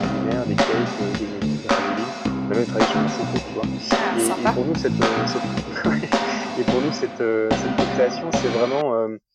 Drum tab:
CC |--------|--------|--------|x-----x-|
HH |xoxoxoxo|xoxoxoxo|xoxoxoxo|--------|
CP |--x---x-|--x---x-|--x---x-|--------|
SD |--o---o-|--o---o-|--o---o-|o--oo-o-|
BD |oo--oo--|o---oo--|oo--oo--|o--oo-o-|